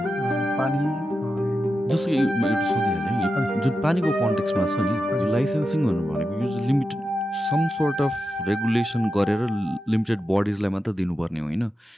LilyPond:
<<
  \new Staff \with { instrumentName = "Soft synth lead" } { \time 4/4 \key g \minor \tempo 4 = 113 g''2 r2 | g''2 f''4 r8 ees''8 | d''2. r4 | g''1~ |
g''1 | }
  \new Staff \with { instrumentName = "Felt piano" } { \time 4/4 \key g \minor g8 d'8 d'8 ees'8 g8 g'8 g8 c''8 | g8 d'8 g8 g'8 g8 bes'8 g8 g8 | g8 d'8 d'8 g'8 g8 bes'8 g8 d''8 | g8 r2. r8 |
r1 | }
>>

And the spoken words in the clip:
पानी अनि जस्तो कि म एउटा सोधिहालेँ यो जुन पानीको कन्टेक्समा छ नि यो लाइसेन्सिङ भन्नु भनेको यो limited some sort of regulation गरेर लिमिटेड बडिजलाई मात्र दिनुपर्ने होइन?